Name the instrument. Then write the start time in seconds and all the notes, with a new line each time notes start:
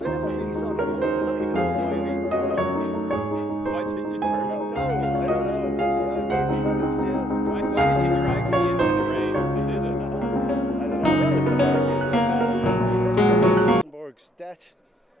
grand piano
0.05 D#2 D#4 C5
0.22 G#3 D#4 F#4
0.40 G#3 D#4 F#4
0.55 G#3 D#4 F#4
0.70 G#3 D#4 F#4
0.79 C#4 A#4
0.87 G#3 D#4 F#4
1.02 G#3 D#4 F#4 C5
1.20 G#3 D#4 F#4
1.39 G#3 D#4 F#4
1.54 F2 G#4 F5
1.74 G#3 C#4 F4
1.90 G#3 C#4 F4
2.08 G#3 C#4 F4
2.24 G#3 C#4 F4
2.31 F#4 D#5
2.41 G#3 C#4 F4
2.50 D#5
2.57 F#2 F#4 C#5
2.75 A3 D#4
2.94 A3 D#4
3.11 G#2 G#4 C#5
3.31 G#3 D#4
3.49 G#3 D#4
3.66 G#3 D#4 C5
3.86 G#3 D#4
4.04 G#3 D#4
4.22 G#3 D#4 C5 G#5
4.41 G#3 D#4
4.60 G#3 D#4
4.76 C#2 F5
4.89 F#5
4.96 G#3 C#4 F4
5.03 F5
5.13 G#3 C#4 F4 C#5
5.28 G#3 C#4 F4 F#4 D#5
5.46 G#3 C#4 F4
5.63 G#3 C#4 F4
5.79 G#3 C#4 F4 G#4 F5
5.99 G#3 C#4 F4
6.16 G#3 C#4 F4
6.30 C#2 C5 F#5
6.49 G#3 C4 D#4
6.65 G#3 C4 D#4
6.81 G#3 C4 D#4
6.98 G#3 C4 D#4
7.14 G#3 C4 D#4
7.30 G#3 C4 D#4
7.46 G#3 C4 D#4
7.62 G#3 C4 D#4
7.77 C#2 G#4 F5
7.95 F3 C#4 F4
8.10 F3 C#4 F4
8.27 A#1
8.45 F3 C#4 F4
8.53 F4 C#5
8.62 F3 C#4 F4
8.79 G#1 D#4 C5
8.98 G#3 D#4 F#4
9.16 G#3 D#4 F#4
9.34 C#2 F4 C#5
9.55 G#3 C#4 F4
9.75 G#3 C#4 F4
9.94 G#3 C#4 F4
10.13 G#3 C#4 F4
10.21 A#3
10.32 G#3 C4 C#4 F4
10.49 G#3 C#4 F4
10.69 G#3 C#4 F4
10.88 G#3 C#4 F4
11.03 F#1 F#2 D#4
11.20 C#3
11.33 F#4
11.46 B3 A#4
11.59 C#4 F#5
11.74 A#4
11.88 A#5
12.01 F#6
12.13 A#3 A#5
12.28 F#5
12.41 A#4
12.54 F#4
12.63 A#1 F#3
12.80 A#2
12.93 F#4
13.06 C#5
13.17 G#3 F#5
13.29 F3 C#5
13.43 F#3 C#6
13.57 F#6
13.68 A#3 C#6